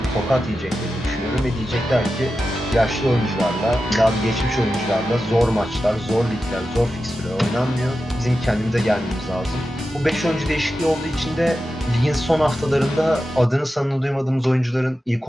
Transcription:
<<
  \new Staff \with { instrumentName = "Lead electric guitar" } { \time 4/4 \key e \minor \tempo 4 = 89 << { r2 r8 d''16 e''16 d''16 e''16 g''16 e''16 | g''16 a''16 g''16 a''16 b''16 a''16 b''8 g''2 | r1 | r1 |
r1 | } \\ { r1 | r2. r8 e'8~ | e'8 b4 b8 a8 a8 b8 b8~ | b8 a4 b8 b8 d'8 e'8 d'8 |
d'8 b4 b4 a8 a8 b8 | } >> }
  \new Staff \with { instrumentName = "Overdriven electric guitar" } { \clef bass \time 4/4 \key e \minor <e, b, e>8 <e, b,>8 <e, b,>8 <d a d'>8 <e, b,>8 <e, b, e>8 <e, b,>8 <g, d g>8~ | <g, d g>4 <e, b, e>8 <b, fis b>4 <c g c'>8 <a, e a>4 | <e, b, e>8 <e, b,>8 <e, b,>8 <e, b, e>8 <e, b,>8 <e, b,>8 <e, b, e>8 <e, b,>8 | <e, b,>8 <e, b,>8 <e, b, e>8 <e, b,>8 <e, b, e>8 <e, b,>8 <a, e a>8 <g, d g>8 |
<e, b, e>8 <e, b,>8 <e, b,>8 <e, b, e>8 <e, b,>8 <e, b,>8 <e, b, e>8 <e, b,>8 | }
  \new Staff \with { instrumentName = "Overdriven electric guitar" } { \clef bass \time 4/4 \key e \minor <e, b, e>8 <e, b,>8 <e, b,>8 <d a d'>8 <e, b,>8 <e, b, e>8 <e, b,>8 <g, d g>8~ | <g, d g>4 <e, b, e>8 <b, fis b>4 <c g c'>8 <a, e a>4 | r1 | r1 |
r1 | }
  \new Staff \with { instrumentName = "Picked electric bass" } { \clef bass \time 4/4 \key e \minor e,,8 e,,8 e,,8 d,8 e,,8 e,,8 e,,8 g,,8~ | g,,4 e,,8 b,,4 c,8 a,,4 | e,,8 e,,8 e,,8 e,,8 e,,4 d,8 e,,8 | e,,4 e,,4 e,,8 gis,,8 a,,8 g,,8 |
e,,8 e,,8 e,,8 e,,8 e,,4 d,8 e,,8 | }
  \new DrumStaff \with { instrumentName = "Drums" } \drummode { \time 4/4 <cymc bd>4 <cymc sn>8 bd8 <cymc bd>4 <cymc sn>8 <cymc bd>8 | <cymc bd>4 <cymc sn>8 bd8 cymc8 bd8 <cymc sn>4 | <hh bd>8 <hh bd>8 <hh sn>8 <hh bd>8 <hh bd>8 hh8 <hh sn>8 hh8 | <hh bd>16 sn16 <hh bd>8 <hh sn>8 <hh bd>8 <hh bd>8 hh8 <hh sn>8 <hh bd>8 |
hh8 <hh bd>8 <hh sn>8 <hh bd>8 <hh bd>8 hh8 <hh sn>8 hh8 | }
>>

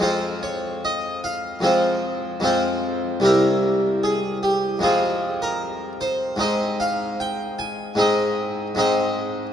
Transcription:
<<
  \new Staff \with { instrumentName = "Harpsichord" } { \time 4/4 \key f \minor \tempo 4 = 76 c''8 des''8 ees''8 f''8 c''4 c''4 | bes'4 aes'8 g'8 aes'8. bes'8. c''8 | ees''8 f''8 g''8 aes''8 ees''4 ees''4 | }
  \new Staff \with { instrumentName = "Harpsichord" } { \time 4/4 \key f \minor <f, aes c' f'>2 <f, aes c' f'>4 <f, aes c' f'>4 | <c, g c' e'>2 <f, aes c' f'>2 | <aes, aes c' ees'>2 <aes, aes c' ees'>4 <aes, aes c' ees'>4 | }
>>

